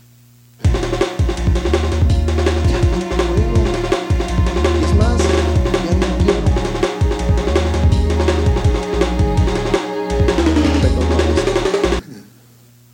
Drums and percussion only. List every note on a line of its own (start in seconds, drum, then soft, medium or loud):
0.65 kick loud
0.65 ride medium
0.74 snare medium
0.83 snare soft
0.83 ride medium
0.93 snare soft
1.01 snare loud
1.01 ride medium
1.19 kick loud
1.19 ride medium
1.29 snare soft
1.37 ride medium
1.47 kick medium
1.55 snare soft
1.55 ride medium
1.65 snare medium
1.73 snare loud
1.73 ride medium
1.83 snare medium
1.92 snare soft
1.92 ride medium
2.02 kick medium
2.10 kick loud
2.10 open hi-hat medium
2.28 snare soft
2.28 ride medium
2.38 snare medium
2.46 snare loud
2.46 ride medium
2.56 snare soft
2.65 kick loud
2.65 ride medium
2.74 snare medium
2.83 kick loud
2.83 ride medium
2.93 snare soft
3.01 ride medium
3.11 snare soft
3.19 snare loud
3.19 ride medium
3.37 kick medium
3.37 ride medium
3.55 kick loud
3.55 ride medium
3.65 snare medium
3.74 snare soft
3.74 ride medium
3.84 snare soft
3.92 snare loud
3.92 ride medium
4.10 kick medium
4.10 ride medium
4.20 snare soft
4.28 ride medium
4.38 kick medium
4.46 snare soft
4.46 ride medium
4.56 snare medium
4.64 snare loud
4.64 ride medium
4.74 snare medium
4.83 snare soft
4.83 ride medium
4.93 kick medium
5.01 kick loud
5.01 open hi-hat medium
5.19 snare medium
5.19 ride medium
5.24 snare medium
5.24 ride medium
5.29 snare medium
5.29 ride medium
5.33 snare medium
5.33 ride medium
5.37 snare loud
5.37 ride medium
5.47 snare soft
5.55 kick loud
5.55 ride medium
5.65 snare medium
5.74 snare loud
5.74 ride medium
5.92 kick medium
5.92 ride medium
6.02 snare loud
6.02 ride medium
6.20 kick medium
6.20 ride medium
6.28 snare loud
6.28 ride medium
6.46 kick loud
6.46 ride medium
6.56 snare medium
6.65 snare soft
6.65 ride medium
6.74 snare soft
6.83 snare loud
6.83 ride medium
7.01 kick loud
7.01 ride medium
7.11 snare soft
7.19 ride medium
7.29 kick medium
7.37 snare soft
7.37 ride medium
7.47 snare medium
7.55 snare loud
7.55 ride medium
7.65 snare soft
7.74 snare soft
7.74 ride medium
7.84 kick medium
7.92 kick loud
7.92 open hi-hat medium
8.10 snare soft
8.10 ride medium
8.20 snare medium
8.28 snare loud
8.28 ride medium
8.38 snare soft
8.46 kick loud
8.46 ride medium
8.56 snare medium
8.65 kick loud
8.65 ride medium
8.74 snare soft
8.83 ride medium
8.93 snare soft
9.01 snare loud
9.01 ride medium
9.19 kick medium
9.19 ride medium
9.37 kick loud
9.37 ride medium
9.47 snare medium
9.55 snare soft
9.55 ride medium
9.65 snare soft
9.74 snare loud
9.74 ride medium
10.10 ride medium
10.20 kick medium
10.28 snare loud
10.28 ride medium
10.38 snare loud
10.38 ride medium
10.46 snare loud
10.46 ride medium
10.56 snare loud
10.56 ride medium
10.65 snare loud
10.65 ride medium
10.74 snare loud
10.74 ride medium
10.83 kick loud
10.83 open hi-hat medium
11.01 snare soft
11.01 ride medium
11.11 snare medium
11.19 snare loud
11.19 ride medium
11.29 snare soft
11.37 snare loud
11.37 ride medium
11.47 snare loud
11.47 ride medium
11.56 snare loud
11.56 ride medium
11.65 snare loud
11.65 ride medium
11.74 snare loud
11.74 ride medium
11.84 snare loud
11.84 ride medium
11.92 snare loud
11.92 ride medium